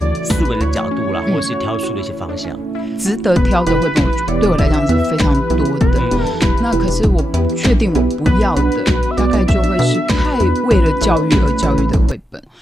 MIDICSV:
0, 0, Header, 1, 7, 480
1, 0, Start_track
1, 0, Tempo, 612245
1, 715, Time_signature, 4, 2, 24, 8
1, 9499, End_track
2, 0, Start_track
2, 0, Title_t, "Analog synth lead"
2, 0, Program_c, 0, 81
2, 1, Note_on_c, 0, 74, 105
2, 235, Note_off_c, 0, 74, 0
2, 240, Note_on_c, 0, 71, 99
2, 477, Note_on_c, 0, 73, 102
2, 489, Note_off_c, 0, 71, 0
2, 1916, Note_off_c, 0, 73, 0
2, 2636, Note_on_c, 0, 71, 91
2, 2859, Note_off_c, 0, 71, 0
2, 2875, Note_on_c, 0, 71, 93
2, 3355, Note_on_c, 0, 74, 104
2, 3367, Note_off_c, 0, 71, 0
2, 3594, Note_on_c, 0, 76, 116
2, 3605, Note_off_c, 0, 74, 0
2, 4074, Note_on_c, 0, 71, 99
2, 4086, Note_off_c, 0, 76, 0
2, 4551, Note_off_c, 0, 71, 0
2, 4555, Note_on_c, 0, 71, 96
2, 4900, Note_off_c, 0, 71, 0
2, 4900, Note_on_c, 0, 69, 96
2, 5004, Note_off_c, 0, 69, 0
2, 5036, Note_on_c, 0, 71, 78
2, 5484, Note_off_c, 0, 71, 0
2, 6475, Note_on_c, 0, 71, 96
2, 6698, Note_off_c, 0, 71, 0
2, 6714, Note_on_c, 0, 71, 92
2, 7139, Note_on_c, 0, 76, 76
2, 7151, Note_off_c, 0, 71, 0
2, 7191, Note_on_c, 0, 74, 104
2, 7202, Note_off_c, 0, 76, 0
2, 7427, Note_off_c, 0, 74, 0
2, 7431, Note_on_c, 0, 76, 113
2, 7911, Note_on_c, 0, 71, 100
2, 7923, Note_off_c, 0, 76, 0
2, 8387, Note_off_c, 0, 71, 0
2, 8392, Note_on_c, 0, 71, 97
2, 8842, Note_off_c, 0, 71, 0
2, 8873, Note_on_c, 0, 71, 82
2, 9323, Note_off_c, 0, 71, 0
2, 9499, End_track
3, 0, Start_track
3, 0, Title_t, "Analog polysynth"
3, 0, Program_c, 1, 90
3, 2875, Note_on_c, 1, 59, 80
3, 2875, Note_on_c, 1, 71, 83
3, 2876, Note_on_c, 1, 64, 71
3, 2876, Note_on_c, 1, 67, 73
3, 3033, Note_off_c, 1, 59, 0
3, 3033, Note_off_c, 1, 64, 0
3, 3033, Note_off_c, 1, 67, 0
3, 3033, Note_off_c, 1, 71, 0
3, 3356, Note_on_c, 1, 59, 75
3, 3357, Note_on_c, 1, 64, 71
3, 3357, Note_on_c, 1, 67, 71
3, 3357, Note_on_c, 1, 73, 84
3, 3513, Note_off_c, 1, 59, 0
3, 3513, Note_off_c, 1, 67, 0
3, 3513, Note_off_c, 1, 73, 0
3, 3514, Note_off_c, 1, 64, 0
3, 3835, Note_on_c, 1, 64, 71
3, 3835, Note_on_c, 1, 67, 73
3, 3836, Note_on_c, 1, 59, 75
3, 3836, Note_on_c, 1, 71, 84
3, 3993, Note_off_c, 1, 59, 0
3, 3993, Note_off_c, 1, 64, 0
3, 3993, Note_off_c, 1, 67, 0
3, 3993, Note_off_c, 1, 71, 0
3, 4314, Note_on_c, 1, 64, 70
3, 4314, Note_on_c, 1, 67, 72
3, 4314, Note_on_c, 1, 71, 86
3, 4315, Note_on_c, 1, 59, 75
3, 4472, Note_off_c, 1, 59, 0
3, 4472, Note_off_c, 1, 64, 0
3, 4472, Note_off_c, 1, 67, 0
3, 4472, Note_off_c, 1, 71, 0
3, 4793, Note_on_c, 1, 59, 77
3, 4793, Note_on_c, 1, 64, 72
3, 4794, Note_on_c, 1, 67, 73
3, 4794, Note_on_c, 1, 71, 86
3, 4952, Note_off_c, 1, 59, 0
3, 4952, Note_off_c, 1, 64, 0
3, 4952, Note_off_c, 1, 67, 0
3, 4952, Note_off_c, 1, 71, 0
3, 5274, Note_on_c, 1, 59, 73
3, 5274, Note_on_c, 1, 64, 70
3, 5274, Note_on_c, 1, 67, 70
3, 5274, Note_on_c, 1, 71, 85
3, 5432, Note_off_c, 1, 59, 0
3, 5432, Note_off_c, 1, 64, 0
3, 5432, Note_off_c, 1, 67, 0
3, 5432, Note_off_c, 1, 71, 0
3, 5753, Note_on_c, 1, 64, 81
3, 5754, Note_on_c, 1, 59, 92
3, 5754, Note_on_c, 1, 67, 85
3, 5754, Note_on_c, 1, 71, 103
3, 5912, Note_off_c, 1, 59, 0
3, 5912, Note_off_c, 1, 64, 0
3, 5912, Note_off_c, 1, 67, 0
3, 5912, Note_off_c, 1, 71, 0
3, 6234, Note_on_c, 1, 59, 88
3, 6234, Note_on_c, 1, 64, 84
3, 6234, Note_on_c, 1, 67, 85
3, 6235, Note_on_c, 1, 71, 100
3, 6392, Note_off_c, 1, 59, 0
3, 6392, Note_off_c, 1, 64, 0
3, 6392, Note_off_c, 1, 67, 0
3, 6393, Note_off_c, 1, 71, 0
3, 6715, Note_on_c, 1, 59, 78
3, 6715, Note_on_c, 1, 62, 75
3, 6715, Note_on_c, 1, 71, 88
3, 6716, Note_on_c, 1, 66, 74
3, 6873, Note_off_c, 1, 59, 0
3, 6873, Note_off_c, 1, 62, 0
3, 6873, Note_off_c, 1, 66, 0
3, 6873, Note_off_c, 1, 71, 0
3, 7193, Note_on_c, 1, 59, 78
3, 7194, Note_on_c, 1, 62, 69
3, 7194, Note_on_c, 1, 66, 71
3, 7194, Note_on_c, 1, 71, 83
3, 7352, Note_off_c, 1, 59, 0
3, 7352, Note_off_c, 1, 62, 0
3, 7352, Note_off_c, 1, 66, 0
3, 7352, Note_off_c, 1, 71, 0
3, 7675, Note_on_c, 1, 59, 74
3, 7675, Note_on_c, 1, 62, 70
3, 7675, Note_on_c, 1, 66, 72
3, 7675, Note_on_c, 1, 69, 85
3, 7833, Note_off_c, 1, 59, 0
3, 7833, Note_off_c, 1, 62, 0
3, 7833, Note_off_c, 1, 66, 0
3, 7833, Note_off_c, 1, 69, 0
3, 8155, Note_on_c, 1, 71, 85
3, 8156, Note_on_c, 1, 59, 76
3, 8156, Note_on_c, 1, 62, 69
3, 8156, Note_on_c, 1, 66, 71
3, 8313, Note_off_c, 1, 59, 0
3, 8313, Note_off_c, 1, 62, 0
3, 8313, Note_off_c, 1, 66, 0
3, 8313, Note_off_c, 1, 71, 0
3, 8635, Note_on_c, 1, 61, 80
3, 8635, Note_on_c, 1, 64, 73
3, 8635, Note_on_c, 1, 69, 72
3, 8635, Note_on_c, 1, 73, 87
3, 8793, Note_off_c, 1, 61, 0
3, 8793, Note_off_c, 1, 64, 0
3, 8793, Note_off_c, 1, 69, 0
3, 8793, Note_off_c, 1, 73, 0
3, 9114, Note_on_c, 1, 61, 76
3, 9114, Note_on_c, 1, 69, 68
3, 9115, Note_on_c, 1, 64, 70
3, 9115, Note_on_c, 1, 73, 86
3, 9272, Note_off_c, 1, 61, 0
3, 9272, Note_off_c, 1, 69, 0
3, 9273, Note_off_c, 1, 64, 0
3, 9273, Note_off_c, 1, 73, 0
3, 9499, End_track
4, 0, Start_track
4, 0, Title_t, "Analog synth pad"
4, 0, Program_c, 2, 89
4, 0, Note_on_c, 2, 52, 75
4, 0, Note_on_c, 2, 57, 69
4, 0, Note_on_c, 2, 64, 71
4, 0, Note_on_c, 2, 66, 84
4, 696, Note_off_c, 2, 52, 0
4, 696, Note_off_c, 2, 66, 0
4, 713, Note_on_c, 2, 61, 69
4, 2604, Note_off_c, 2, 57, 0
4, 2604, Note_off_c, 2, 64, 0
4, 2615, Note_off_c, 2, 61, 0
4, 2635, Note_on_c, 2, 52, 78
4, 2636, Note_on_c, 2, 64, 72
4, 2636, Note_on_c, 2, 67, 71
4, 2636, Note_on_c, 2, 71, 87
4, 6444, Note_off_c, 2, 52, 0
4, 6444, Note_off_c, 2, 64, 0
4, 6444, Note_off_c, 2, 67, 0
4, 6444, Note_off_c, 2, 71, 0
4, 6474, Note_on_c, 2, 59, 78
4, 6474, Note_on_c, 2, 66, 86
4, 6475, Note_on_c, 2, 62, 72
4, 8375, Note_off_c, 2, 66, 0
4, 8376, Note_off_c, 2, 59, 0
4, 8376, Note_off_c, 2, 62, 0
4, 8394, Note_on_c, 2, 57, 78
4, 8394, Note_on_c, 2, 64, 89
4, 8395, Note_on_c, 2, 61, 74
4, 9499, Note_off_c, 2, 57, 0
4, 9499, Note_off_c, 2, 61, 0
4, 9499, Note_off_c, 2, 64, 0
4, 9499, End_track
5, 0, Start_track
5, 0, Title_t, "Synth pluck"
5, 0, Program_c, 3, 84
5, 0, Note_on_c, 3, 49, 80
5, 124, Note_off_c, 3, 49, 0
5, 236, Note_on_c, 3, 62, 83
5, 364, Note_off_c, 3, 62, 0
5, 476, Note_on_c, 3, 64, 80
5, 605, Note_off_c, 3, 64, 0
5, 715, Note_on_c, 3, 61, 91
5, 844, Note_off_c, 3, 61, 0
5, 955, Note_on_c, 3, 64, 79
5, 1084, Note_off_c, 3, 64, 0
5, 1195, Note_on_c, 3, 66, 84
5, 1324, Note_off_c, 3, 66, 0
5, 1436, Note_on_c, 3, 66, 78
5, 1500, Note_off_c, 3, 66, 0
5, 1556, Note_on_c, 3, 64, 73
5, 1685, Note_off_c, 3, 64, 0
5, 1795, Note_on_c, 3, 62, 76
5, 1860, Note_off_c, 3, 62, 0
5, 1917, Note_on_c, 3, 61, 78
5, 2045, Note_off_c, 3, 61, 0
5, 2156, Note_on_c, 3, 64, 85
5, 2285, Note_off_c, 3, 64, 0
5, 2396, Note_on_c, 3, 66, 81
5, 2525, Note_off_c, 3, 66, 0
5, 2637, Note_on_c, 3, 59, 99
5, 2765, Note_off_c, 3, 59, 0
5, 2876, Note_on_c, 3, 62, 81
5, 3005, Note_off_c, 3, 62, 0
5, 3116, Note_on_c, 3, 64, 87
5, 3245, Note_off_c, 3, 64, 0
5, 3355, Note_on_c, 3, 64, 80
5, 3420, Note_off_c, 3, 64, 0
5, 3476, Note_on_c, 3, 62, 76
5, 3605, Note_off_c, 3, 62, 0
5, 3717, Note_on_c, 3, 61, 75
5, 3781, Note_off_c, 3, 61, 0
5, 3837, Note_on_c, 3, 59, 82
5, 3965, Note_off_c, 3, 59, 0
5, 4076, Note_on_c, 3, 62, 91
5, 4205, Note_off_c, 3, 62, 0
5, 4316, Note_on_c, 3, 64, 82
5, 4445, Note_off_c, 3, 64, 0
5, 4556, Note_on_c, 3, 59, 95
5, 4685, Note_off_c, 3, 59, 0
5, 4795, Note_on_c, 3, 62, 84
5, 4924, Note_off_c, 3, 62, 0
5, 5034, Note_on_c, 3, 64, 89
5, 5164, Note_off_c, 3, 64, 0
5, 5274, Note_on_c, 3, 64, 78
5, 5339, Note_off_c, 3, 64, 0
5, 5393, Note_on_c, 3, 62, 74
5, 5523, Note_off_c, 3, 62, 0
5, 5635, Note_on_c, 3, 61, 74
5, 5699, Note_off_c, 3, 61, 0
5, 5755, Note_on_c, 3, 59, 82
5, 5884, Note_off_c, 3, 59, 0
5, 5995, Note_on_c, 3, 62, 88
5, 6124, Note_off_c, 3, 62, 0
5, 6234, Note_on_c, 3, 64, 82
5, 6364, Note_off_c, 3, 64, 0
5, 6474, Note_on_c, 3, 59, 102
5, 6603, Note_off_c, 3, 59, 0
5, 6714, Note_on_c, 3, 62, 81
5, 6844, Note_off_c, 3, 62, 0
5, 6955, Note_on_c, 3, 66, 89
5, 7084, Note_off_c, 3, 66, 0
5, 7195, Note_on_c, 3, 66, 77
5, 7260, Note_off_c, 3, 66, 0
5, 7315, Note_on_c, 3, 64, 77
5, 7444, Note_off_c, 3, 64, 0
5, 7555, Note_on_c, 3, 62, 77
5, 7619, Note_off_c, 3, 62, 0
5, 7675, Note_on_c, 3, 59, 80
5, 7804, Note_off_c, 3, 59, 0
5, 7915, Note_on_c, 3, 62, 88
5, 8044, Note_off_c, 3, 62, 0
5, 8154, Note_on_c, 3, 64, 80
5, 8283, Note_off_c, 3, 64, 0
5, 8395, Note_on_c, 3, 61, 100
5, 8524, Note_off_c, 3, 61, 0
5, 8634, Note_on_c, 3, 64, 80
5, 8764, Note_off_c, 3, 64, 0
5, 8874, Note_on_c, 3, 66, 88
5, 9004, Note_off_c, 3, 66, 0
5, 9114, Note_on_c, 3, 66, 83
5, 9179, Note_off_c, 3, 66, 0
5, 9234, Note_on_c, 3, 64, 74
5, 9364, Note_off_c, 3, 64, 0
5, 9475, Note_on_c, 3, 62, 74
5, 9499, Note_off_c, 3, 62, 0
5, 9499, End_track
6, 0, Start_track
6, 0, Title_t, "Analog synth bass"
6, 0, Program_c, 4, 38
6, 0, Note_on_c, 4, 38, 96
6, 97, Note_off_c, 4, 38, 0
6, 237, Note_on_c, 4, 38, 105
6, 338, Note_off_c, 4, 38, 0
6, 475, Note_on_c, 4, 38, 101
6, 577, Note_off_c, 4, 38, 0
6, 2635, Note_on_c, 4, 28, 107
6, 2737, Note_off_c, 4, 28, 0
6, 2874, Note_on_c, 4, 28, 98
6, 2976, Note_off_c, 4, 28, 0
6, 3115, Note_on_c, 4, 28, 99
6, 3217, Note_off_c, 4, 28, 0
6, 3353, Note_on_c, 4, 28, 99
6, 3455, Note_off_c, 4, 28, 0
6, 3473, Note_on_c, 4, 28, 96
6, 3576, Note_off_c, 4, 28, 0
6, 3597, Note_on_c, 4, 28, 112
6, 3698, Note_off_c, 4, 28, 0
6, 3833, Note_on_c, 4, 40, 109
6, 3936, Note_off_c, 4, 40, 0
6, 4076, Note_on_c, 4, 33, 103
6, 4177, Note_off_c, 4, 33, 0
6, 4313, Note_on_c, 4, 35, 100
6, 4416, Note_off_c, 4, 35, 0
6, 4554, Note_on_c, 4, 28, 114
6, 4656, Note_off_c, 4, 28, 0
6, 4795, Note_on_c, 4, 28, 102
6, 4896, Note_off_c, 4, 28, 0
6, 5035, Note_on_c, 4, 28, 104
6, 5137, Note_off_c, 4, 28, 0
6, 5273, Note_on_c, 4, 28, 96
6, 5376, Note_off_c, 4, 28, 0
6, 5393, Note_on_c, 4, 28, 107
6, 5496, Note_off_c, 4, 28, 0
6, 5516, Note_on_c, 4, 28, 109
6, 5617, Note_off_c, 4, 28, 0
6, 5753, Note_on_c, 4, 40, 103
6, 5855, Note_off_c, 4, 40, 0
6, 5996, Note_on_c, 4, 33, 97
6, 6097, Note_off_c, 4, 33, 0
6, 6234, Note_on_c, 4, 35, 102
6, 6336, Note_off_c, 4, 35, 0
6, 6475, Note_on_c, 4, 35, 114
6, 6577, Note_off_c, 4, 35, 0
6, 6715, Note_on_c, 4, 35, 104
6, 6817, Note_off_c, 4, 35, 0
6, 6956, Note_on_c, 4, 35, 103
6, 7057, Note_off_c, 4, 35, 0
6, 7196, Note_on_c, 4, 35, 96
6, 7297, Note_off_c, 4, 35, 0
6, 7316, Note_on_c, 4, 35, 102
6, 7417, Note_off_c, 4, 35, 0
6, 7438, Note_on_c, 4, 35, 109
6, 7538, Note_off_c, 4, 35, 0
6, 7677, Note_on_c, 4, 47, 110
6, 7778, Note_off_c, 4, 47, 0
6, 7917, Note_on_c, 4, 38, 93
6, 8018, Note_off_c, 4, 38, 0
6, 8156, Note_on_c, 4, 40, 93
6, 8257, Note_off_c, 4, 40, 0
6, 8395, Note_on_c, 4, 33, 114
6, 8497, Note_off_c, 4, 33, 0
6, 8637, Note_on_c, 4, 33, 97
6, 8738, Note_off_c, 4, 33, 0
6, 8876, Note_on_c, 4, 33, 109
6, 8977, Note_off_c, 4, 33, 0
6, 9115, Note_on_c, 4, 33, 97
6, 9216, Note_off_c, 4, 33, 0
6, 9234, Note_on_c, 4, 33, 100
6, 9336, Note_off_c, 4, 33, 0
6, 9357, Note_on_c, 4, 33, 117
6, 9458, Note_off_c, 4, 33, 0
6, 9499, End_track
7, 0, Start_track
7, 0, Title_t, "Drums"
7, 0, Note_on_c, 9, 42, 73
7, 75, Note_off_c, 9, 42, 0
7, 118, Note_on_c, 9, 42, 45
7, 196, Note_off_c, 9, 42, 0
7, 235, Note_on_c, 9, 38, 103
7, 235, Note_on_c, 9, 42, 73
7, 238, Note_on_c, 9, 36, 111
7, 314, Note_off_c, 9, 38, 0
7, 314, Note_off_c, 9, 42, 0
7, 316, Note_off_c, 9, 36, 0
7, 355, Note_on_c, 9, 42, 48
7, 434, Note_off_c, 9, 42, 0
7, 475, Note_on_c, 9, 42, 64
7, 554, Note_off_c, 9, 42, 0
7, 596, Note_on_c, 9, 42, 53
7, 674, Note_off_c, 9, 42, 0
7, 2634, Note_on_c, 9, 42, 62
7, 2635, Note_on_c, 9, 36, 109
7, 2713, Note_off_c, 9, 36, 0
7, 2713, Note_off_c, 9, 42, 0
7, 2754, Note_on_c, 9, 42, 45
7, 2832, Note_off_c, 9, 42, 0
7, 2874, Note_on_c, 9, 42, 75
7, 2952, Note_off_c, 9, 42, 0
7, 2994, Note_on_c, 9, 42, 48
7, 3072, Note_off_c, 9, 42, 0
7, 3112, Note_on_c, 9, 38, 113
7, 3112, Note_on_c, 9, 39, 89
7, 3115, Note_on_c, 9, 42, 83
7, 3116, Note_on_c, 9, 36, 116
7, 3191, Note_off_c, 9, 38, 0
7, 3191, Note_off_c, 9, 39, 0
7, 3193, Note_off_c, 9, 42, 0
7, 3194, Note_off_c, 9, 36, 0
7, 3237, Note_on_c, 9, 42, 49
7, 3315, Note_off_c, 9, 42, 0
7, 3355, Note_on_c, 9, 42, 74
7, 3434, Note_off_c, 9, 42, 0
7, 3474, Note_on_c, 9, 42, 54
7, 3553, Note_off_c, 9, 42, 0
7, 3594, Note_on_c, 9, 42, 65
7, 3596, Note_on_c, 9, 36, 102
7, 3673, Note_off_c, 9, 42, 0
7, 3675, Note_off_c, 9, 36, 0
7, 3715, Note_on_c, 9, 42, 54
7, 3793, Note_off_c, 9, 42, 0
7, 3835, Note_on_c, 9, 42, 81
7, 3914, Note_off_c, 9, 42, 0
7, 3956, Note_on_c, 9, 42, 46
7, 4034, Note_off_c, 9, 42, 0
7, 4073, Note_on_c, 9, 38, 109
7, 4073, Note_on_c, 9, 39, 89
7, 4073, Note_on_c, 9, 42, 81
7, 4076, Note_on_c, 9, 36, 122
7, 4152, Note_off_c, 9, 38, 0
7, 4152, Note_off_c, 9, 39, 0
7, 4152, Note_off_c, 9, 42, 0
7, 4154, Note_off_c, 9, 36, 0
7, 4192, Note_on_c, 9, 42, 49
7, 4270, Note_off_c, 9, 42, 0
7, 4312, Note_on_c, 9, 42, 71
7, 4391, Note_off_c, 9, 42, 0
7, 4432, Note_on_c, 9, 42, 55
7, 4511, Note_off_c, 9, 42, 0
7, 4553, Note_on_c, 9, 42, 67
7, 4554, Note_on_c, 9, 36, 112
7, 4631, Note_off_c, 9, 42, 0
7, 4632, Note_off_c, 9, 36, 0
7, 4672, Note_on_c, 9, 42, 45
7, 4750, Note_off_c, 9, 42, 0
7, 4793, Note_on_c, 9, 42, 78
7, 4872, Note_off_c, 9, 42, 0
7, 4913, Note_on_c, 9, 42, 50
7, 4992, Note_off_c, 9, 42, 0
7, 5031, Note_on_c, 9, 38, 115
7, 5031, Note_on_c, 9, 39, 94
7, 5033, Note_on_c, 9, 42, 85
7, 5035, Note_on_c, 9, 36, 118
7, 5109, Note_off_c, 9, 38, 0
7, 5109, Note_off_c, 9, 39, 0
7, 5112, Note_off_c, 9, 42, 0
7, 5113, Note_off_c, 9, 36, 0
7, 5155, Note_on_c, 9, 42, 49
7, 5234, Note_off_c, 9, 42, 0
7, 5273, Note_on_c, 9, 42, 77
7, 5352, Note_off_c, 9, 42, 0
7, 5393, Note_on_c, 9, 42, 56
7, 5471, Note_off_c, 9, 42, 0
7, 5514, Note_on_c, 9, 42, 63
7, 5516, Note_on_c, 9, 36, 105
7, 5592, Note_off_c, 9, 42, 0
7, 5594, Note_off_c, 9, 36, 0
7, 5633, Note_on_c, 9, 42, 55
7, 5712, Note_off_c, 9, 42, 0
7, 5755, Note_on_c, 9, 42, 82
7, 5833, Note_off_c, 9, 42, 0
7, 5876, Note_on_c, 9, 42, 47
7, 5955, Note_off_c, 9, 42, 0
7, 5994, Note_on_c, 9, 38, 109
7, 5994, Note_on_c, 9, 39, 89
7, 5994, Note_on_c, 9, 42, 78
7, 5996, Note_on_c, 9, 36, 119
7, 6072, Note_off_c, 9, 38, 0
7, 6072, Note_off_c, 9, 39, 0
7, 6072, Note_off_c, 9, 42, 0
7, 6075, Note_off_c, 9, 36, 0
7, 6114, Note_on_c, 9, 42, 49
7, 6192, Note_off_c, 9, 42, 0
7, 6233, Note_on_c, 9, 42, 69
7, 6312, Note_off_c, 9, 42, 0
7, 6355, Note_on_c, 9, 42, 55
7, 6433, Note_off_c, 9, 42, 0
7, 6475, Note_on_c, 9, 36, 114
7, 6475, Note_on_c, 9, 42, 64
7, 6553, Note_off_c, 9, 36, 0
7, 6554, Note_off_c, 9, 42, 0
7, 6594, Note_on_c, 9, 42, 45
7, 6673, Note_off_c, 9, 42, 0
7, 6715, Note_on_c, 9, 42, 76
7, 6794, Note_off_c, 9, 42, 0
7, 6835, Note_on_c, 9, 42, 50
7, 6914, Note_off_c, 9, 42, 0
7, 6954, Note_on_c, 9, 38, 114
7, 6954, Note_on_c, 9, 39, 92
7, 6956, Note_on_c, 9, 36, 116
7, 6956, Note_on_c, 9, 42, 81
7, 7032, Note_off_c, 9, 38, 0
7, 7032, Note_off_c, 9, 39, 0
7, 7034, Note_off_c, 9, 36, 0
7, 7035, Note_off_c, 9, 42, 0
7, 7078, Note_on_c, 9, 42, 49
7, 7156, Note_off_c, 9, 42, 0
7, 7196, Note_on_c, 9, 42, 74
7, 7274, Note_off_c, 9, 42, 0
7, 7315, Note_on_c, 9, 42, 54
7, 7394, Note_off_c, 9, 42, 0
7, 7435, Note_on_c, 9, 42, 66
7, 7437, Note_on_c, 9, 36, 108
7, 7514, Note_off_c, 9, 42, 0
7, 7516, Note_off_c, 9, 36, 0
7, 7555, Note_on_c, 9, 42, 55
7, 7633, Note_off_c, 9, 42, 0
7, 7675, Note_on_c, 9, 42, 79
7, 7754, Note_off_c, 9, 42, 0
7, 7797, Note_on_c, 9, 42, 46
7, 7876, Note_off_c, 9, 42, 0
7, 7915, Note_on_c, 9, 38, 109
7, 7915, Note_on_c, 9, 39, 92
7, 7915, Note_on_c, 9, 42, 82
7, 7917, Note_on_c, 9, 36, 117
7, 7993, Note_off_c, 9, 38, 0
7, 7993, Note_off_c, 9, 39, 0
7, 7993, Note_off_c, 9, 42, 0
7, 7996, Note_off_c, 9, 36, 0
7, 8034, Note_on_c, 9, 42, 49
7, 8112, Note_off_c, 9, 42, 0
7, 8154, Note_on_c, 9, 42, 69
7, 8233, Note_off_c, 9, 42, 0
7, 8275, Note_on_c, 9, 42, 56
7, 8354, Note_off_c, 9, 42, 0
7, 8395, Note_on_c, 9, 36, 106
7, 8395, Note_on_c, 9, 42, 62
7, 8474, Note_off_c, 9, 36, 0
7, 8474, Note_off_c, 9, 42, 0
7, 8514, Note_on_c, 9, 42, 44
7, 8593, Note_off_c, 9, 42, 0
7, 8635, Note_on_c, 9, 42, 76
7, 8713, Note_off_c, 9, 42, 0
7, 8755, Note_on_c, 9, 42, 50
7, 8833, Note_off_c, 9, 42, 0
7, 8872, Note_on_c, 9, 38, 112
7, 8872, Note_on_c, 9, 39, 92
7, 8875, Note_on_c, 9, 42, 84
7, 8876, Note_on_c, 9, 36, 115
7, 8951, Note_off_c, 9, 38, 0
7, 8951, Note_off_c, 9, 39, 0
7, 8953, Note_off_c, 9, 42, 0
7, 8954, Note_off_c, 9, 36, 0
7, 8997, Note_on_c, 9, 42, 50
7, 9075, Note_off_c, 9, 42, 0
7, 9115, Note_on_c, 9, 42, 72
7, 9194, Note_off_c, 9, 42, 0
7, 9235, Note_on_c, 9, 42, 57
7, 9313, Note_off_c, 9, 42, 0
7, 9356, Note_on_c, 9, 42, 63
7, 9357, Note_on_c, 9, 36, 104
7, 9434, Note_off_c, 9, 42, 0
7, 9436, Note_off_c, 9, 36, 0
7, 9475, Note_on_c, 9, 42, 57
7, 9499, Note_off_c, 9, 42, 0
7, 9499, End_track
0, 0, End_of_file